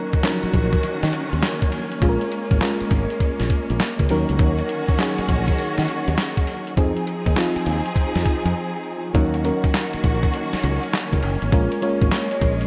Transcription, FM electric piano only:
0.00 0.14 F#3 medium
0.00 0.14 C#4 medium
0.00 0.14 D#4 medium
0.00 0.14 A#4 medium
0.24 0.32 F3 medium
0.24 1.14 C#4 medium
0.24 1.14 D#4 medium
0.24 1.14 A#4 loud
0.30 1.17 F#3 medium
2.02 2.51 G#3 medium
2.02 2.51 C#4 medium
2.02 2.51 F4 medium
2.02 2.11 G#4 medium
2.09 2.55 A#4 loud
2.61 3.51 G#3 medium
2.61 3.51 C#4 medium
2.61 3.52 F4 medium
2.61 3.52 A#4 loud
4.10 4.85 F#3 medium
4.10 4.85 C#4 medium
4.10 4.85 D#4 medium
4.10 4.86 A#4 loud
4.99 5.89 F#3 medium
4.99 5.89 C#4 medium
4.99 5.89 D#4 medium
4.99 5.90 G#4 loud
6.78 7.27 F3 medium
6.78 7.27 C4 medium
6.78 7.27 D#4 medium
6.78 7.27 G#4 loud
7.37 8.27 F3 medium
7.37 8.27 C4 medium
7.37 8.27 D#4 medium
7.37 8.27 F4 loud
9.14 9.39 F#3 medium
9.14 9.39 C#4 medium
9.14 9.40 D#4 medium
9.14 9.40 A#4 medium
9.44 10.34 F#3 medium
9.44 10.35 C#4 medium
9.44 10.35 D#4 medium
9.44 10.35 A#4 medium
11.52 11.77 G#3 medium
11.52 11.77 C#4 medium
11.52 11.77 F4 medium
11.52 11.78 A#4 medium
11.82 12.67 G#3 medium
11.82 12.67 C#4 medium
11.82 12.67 F4 medium
11.82 12.67 C#5 medium

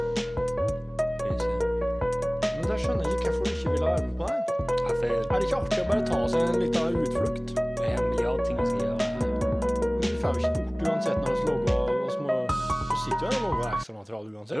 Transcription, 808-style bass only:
0.00 0.18 D#1 loud
0.17 0.29 E1 loud
0.27 0.37 D#1 loud
0.37 0.59 D#1 loud
0.58 0.68 A#2 loud
0.69 1.28 D#1 loud
1.30 1.99 A#1 loud
2.02 2.61 D#1 loud
2.63 2.83 B1 loud
2.84 2.94 B1 loud
2.95 3.47 B1 loud
3.45 3.58 D#2 loud
3.56 3.65 B1 loud
3.66 3.96 D#2 loud
3.97 4.26 B1 loud
4.59 5.27 E1 loud
5.30 5.52 G#1 loud
5.51 5.61 D#1 medium
5.62 5.84 E1 loud
5.82 5.92 E2 loud
5.92 6.12 D#1 loud
6.13 6.23 D#1 loud
6.24 6.76 D#1 loud
6.74 6.87 E1 loud
6.85 6.94 D#1 loud
6.95 7.17 D#1 loud
7.15 7.26 A#2 loud
7.26 7.85 D#1 loud
7.88 8.56 A#1 loud
8.59 9.18 D#1 loud
9.21 9.40 B1 loud
9.41 9.52 B1 loud
9.52 10.05 B1 loud
10.03 10.15 D#2 loud
10.14 10.23 B1 loud
10.24 10.54 D#2 loud
10.55 10.84 B1 loud
11.16 11.65 E1 loud
12.49 12.69 D#1 loud
12.70 12.80 D#1 loud
12.81 13.33 D#1 loud
13.32 13.44 E1 loud
13.43 13.52 D#1 loud
13.52 13.84 D#1 loud

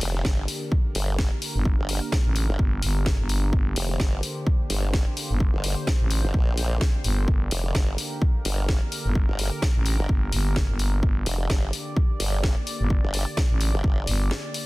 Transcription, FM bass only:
1.55 1.77 G1 loud
2.26 2.47 A1 loud
2.59 2.81 G1 loud
2.83 3.17 G1 loud
3.20 3.51 G1 medium
3.53 3.75 G1 loud
5.30 5.52 G1 loud
6.01 6.22 A1 loud
7.04 7.26 G1 loud
7.28 7.50 G1 medium
9.05 9.27 G1 loud
9.76 9.97 A1 loud
10.09 10.31 G1 loud
10.32 10.67 G1 loud
10.70 11.01 G1 medium
11.03 11.25 G1 loud
12.80 13.02 G1 loud
13.51 13.72 A1 loud
14.07 14.31 G1 loud

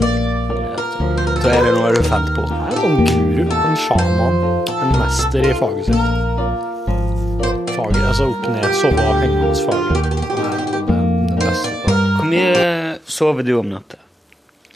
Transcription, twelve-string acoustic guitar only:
0.02 0.77 D5 medium
0.78 1.16 A#4 medium
1.17 1.25 C5 medium
1.27 1.34 A#4 medium
1.36 1.43 A4 medium
1.44 1.52 A#4 medium
1.53 2.03 C5 medium
2.04 2.71 A#4 medium
2.71 2.76 A4 medium
2.76 3.50 G4 medium
3.50 3.97 A4 medium
3.98 4.64 C5 medium
4.68 4.92 A4 medium
4.94 5.15 A#4 medium
5.19 5.25 A4 medium
5.44 5.56 F4 medium
5.93 7.37 A#4 medium
7.43 7.50 C5 medium
7.67 7.74 D5 medium
7.94 8.62 A#4 medium
8.63 8.95 G4 medium
8.97 9.70 G4 medium
9.71 9.93 F4 medium
9.95 9.99 G4 medium
10.03 10.07 G4 medium
10.11 10.14 G4 soft
10.17 10.21 G4 soft
10.22 10.27 G4 medium
10.30 10.35 G4 soft
10.37 10.42 G4 soft
10.44 10.49 G4 soft
10.52 10.56 G4 medium
10.58 10.63 G4 soft
10.67 10.72 G4 soft
10.73 10.78 G4 soft
11.40 11.63 C5 medium
11.64 11.88 D5 medium
11.88 12.54 A#4 loud
12.55 12.63 G4 medium

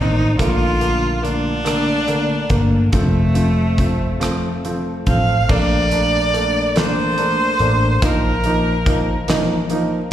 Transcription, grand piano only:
0.00 0.22 D#3 medium
0.00 0.22 A#3 medium
0.00 0.22 C4 medium
0.38 0.64 D3 medium
0.38 0.65 A3 medium
0.38 0.65 A#3 medium
0.80 1.07 D3 medium
0.80 1.07 A3 medium
0.80 1.07 A#3 medium
1.22 1.48 D3 medium
1.22 1.49 A3 medium
1.22 1.49 A#3 medium
1.65 1.91 D3 medium
1.65 1.91 A3 medium
1.65 1.91 A#3 medium
2.07 2.34 D3 medium
2.07 2.34 A3 medium
2.07 2.34 A#3 medium
2.49 2.76 D3 medium
2.49 2.76 A3 medium
2.49 2.76 A#3 medium
2.92 3.19 F3 medium
2.92 3.19 A3 medium
2.92 3.19 C4 medium
3.34 3.61 F3 medium
3.34 3.61 A3 medium
3.34 3.62 C4 medium
3.78 4.05 F3 medium
3.78 4.05 A3 medium
3.78 4.05 C4 medium
4.20 4.47 F3 medium
4.20 4.47 A3 medium
4.20 4.47 C4 medium
4.64 4.91 F3 medium
4.64 4.91 A3 medium
4.64 4.91 C4 medium
5.07 5.33 F3 medium
5.07 5.33 A3 medium
5.07 5.33 C4 medium
5.49 5.75 A3 medium
5.49 5.75 A#3 medium
5.49 5.75 D4 medium
5.91 6.17 A3 medium
5.91 6.17 A#3 medium
5.91 6.18 D4 medium
6.34 6.59 A3 medium
6.34 6.60 A#3 medium
6.34 6.60 D4 medium
6.76 7.02 A3 medium
6.76 7.02 A#3 medium
6.76 7.02 D4 loud
7.18 7.44 A3 medium
7.18 7.44 A#3 medium
7.18 7.44 D4 medium
7.60 7.86 A3 medium
7.60 7.86 A#3 medium
7.60 7.86 D4 medium
8.02 8.28 F3 medium
8.02 8.28 A#3 medium
8.02 8.28 D#4 loud
8.45 8.71 F3 medium
8.45 8.71 A#3 medium
8.45 8.71 D#4 medium
8.86 9.12 F3 medium
8.86 9.12 A#3 medium
8.86 9.12 D#4 medium
9.28 9.54 F3 medium
9.28 9.54 A#3 medium
9.28 9.54 D#4 loud
9.70 9.96 F3 medium
9.70 9.96 A#3 medium
9.70 9.96 D#4 medium

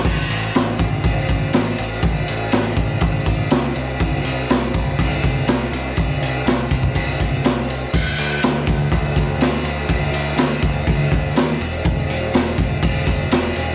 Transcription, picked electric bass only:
0.04 0.25 A1 loud
0.29 0.49 A1 loud
0.55 0.75 A1 loud
0.79 0.99 A1 medium
1.04 1.24 A1 loud
1.29 1.49 A1 medium
1.53 1.74 A1 loud
1.79 1.99 A1 loud
2.03 2.23 A1 loud
2.29 2.49 A1 medium
2.53 2.73 A1 medium
2.77 2.98 A1 medium
3.02 3.22 A1 loud
3.26 3.47 A1 loud
3.51 3.71 C#2 loud
3.76 3.96 C2 loud
4.00 4.21 C2 loud
4.24 4.45 C2 loud
4.50 4.70 C2 loud
4.74 4.95 C2 loud
4.99 5.19 C2 loud
5.24 5.44 C2 loud
5.47 5.68 C2 loud
5.71 5.92 C2 loud
5.97 6.18 C2 medium
6.21 6.42 C2 medium
6.46 6.66 C2 loud
6.71 6.91 C2 medium
6.95 7.16 C2 loud
7.20 7.40 C2 loud
7.44 7.85 C2 loud
7.93 8.14 D2 loud
8.18 8.39 D2 loud
8.44 8.64 D2 loud
8.67 8.88 D2 medium
8.92 9.12 D2 loud
9.15 9.36 D2 medium
9.38 9.60 D2 medium
9.63 9.84 D2 medium
9.89 10.10 D2 loud
10.11 10.33 D2 medium
10.37 10.58 D2 medium
10.63 10.83 D2 medium
10.87 11.08 D2 loud
11.12 11.32 D2 medium
11.35 11.56 D#2 loud
11.60 11.81 E1 loud
11.85 12.05 E1 loud
12.09 12.30 E1 loud
12.33 12.54 E1 loud
12.58 12.79 E1 medium
12.83 13.03 E1 loud
13.07 13.27 E1 medium
13.31 13.51 E1 loud
13.56 13.74 E1 loud

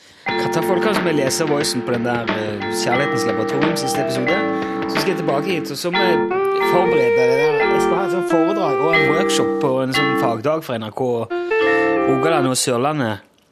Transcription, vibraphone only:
0.26 2.57 G3 medium
0.26 2.57 A#3 medium
0.26 2.58 F4 medium
0.31 2.59 A4 medium
2.60 2.92 G3 medium
2.60 2.95 A#3 soft
2.60 2.95 F4 soft
2.60 2.96 A4 medium
2.93 4.25 G3 medium
2.93 4.25 D4 medium
2.93 4.26 E4 medium
2.98 4.27 A#4 medium
3.62 3.81 D5 medium
3.83 3.95 G5 medium
3.96 4.15 E5 medium
4.16 4.48 D5 medium
4.27 5.58 G3 medium
4.27 5.59 C#4 medium
4.27 5.60 E4 medium
4.31 5.61 A4 medium
5.93 6.20 G3 medium
5.93 6.20 A#3 medium
5.93 6.21 F4 medium
5.93 6.21 A4 medium
6.60 6.87 G3 medium
6.60 6.87 A#3 medium
6.60 6.88 F4 medium
6.60 6.88 A4 medium
7.60 7.86 G3 medium
7.60 7.87 A#3 medium
7.60 7.87 F4 medium
7.60 7.88 A4 medium
8.93 9.61 G3 medium
8.93 9.61 D4 medium
8.93 9.62 E4 medium
8.93 9.62 A#4 medium
9.94 10.20 G3 medium
9.94 10.20 C#4 medium
9.94 10.21 E4 medium
9.94 10.21 A4 medium
11.60 12.11 D4 medium
11.60 11.61 E4 soft
11.60 12.11 E4 medium
11.60 12.12 C5 medium
11.66 12.14 F3 medium

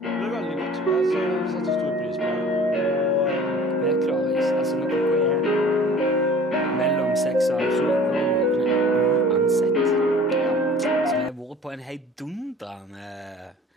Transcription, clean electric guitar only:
0.03 0.56 A#2 medium
0.03 0.58 F3 medium
0.03 0.59 A#3 medium
0.03 0.59 C#4 medium
0.57 1.10 A#2 medium
0.57 1.12 F3 medium
0.57 1.13 A#3 medium
0.57 1.13 C#4 medium
1.11 2.18 D#3 medium
1.11 2.20 F#3 medium
1.11 2.20 A#3 medium
1.15 2.20 F4 medium
2.19 2.72 D#3 medium
2.19 2.73 F#3 medium
2.19 2.73 A#3 medium
2.19 2.74 F4 medium
2.73 3.27 D#3 medium
2.73 3.28 F#3 medium
2.73 3.28 A#3 medium
2.73 3.29 F4 medium
3.26 4.35 G#2 medium
3.26 4.34 D#3 medium
3.26 4.36 F#3 medium
3.26 4.37 C4 medium
3.30 4.38 D#4 medium
4.35 4.89 D#3 medium
4.35 4.90 F#3 medium
4.35 4.91 C4 medium
4.35 4.92 D#4 medium
4.89 5.43 D#3 medium
4.89 5.44 F#3 medium
4.89 5.45 C4 medium
4.89 5.45 D#4 medium
5.43 5.97 G#2 medium
5.43 5.97 D#3 medium
5.43 5.98 F#3 medium
5.43 5.98 C4 medium
5.43 6.00 D#4 medium
5.97 6.51 D#3 medium
5.97 6.52 F#3 medium
5.97 6.51 C4 medium
5.97 6.53 D#4 medium
6.51 6.78 G#2 medium
6.51 6.79 D#3 medium
6.51 6.79 F#3 medium
6.51 6.78 C4 medium
6.51 6.77 D#4 medium
6.78 7.59 F#3 soft
6.78 7.60 C4 medium
6.78 7.61 D#4 medium
7.59 8.11 B2 medium
7.59 8.12 F#3 medium
7.59 8.14 G#3 medium
7.59 8.15 D#4 medium
8.12 8.65 B2 medium
8.12 8.66 F#3 medium
8.12 8.69 G#3 medium
8.12 8.70 D#4 medium
8.66 9.74 B2 medium
8.66 9.75 F#3 medium
8.66 9.76 G#3 medium
8.70 9.76 D#4 loud
9.75 10.28 C#3 medium
9.75 10.29 F3 medium
9.75 10.30 C4 loud
9.75 10.32 D#4 medium
10.29 10.82 C#3 medium
10.29 10.82 F3 medium
10.29 10.83 C4 medium
10.29 10.84 D#4 medium
10.83 11.10 C#3 medium
10.83 11.10 F3 medium
10.83 11.10 C4 loud
10.83 11.08 D#4 loud
11.10 11.29 F3 soft
11.10 11.29 C4 medium
11.10 11.29 D#4 medium

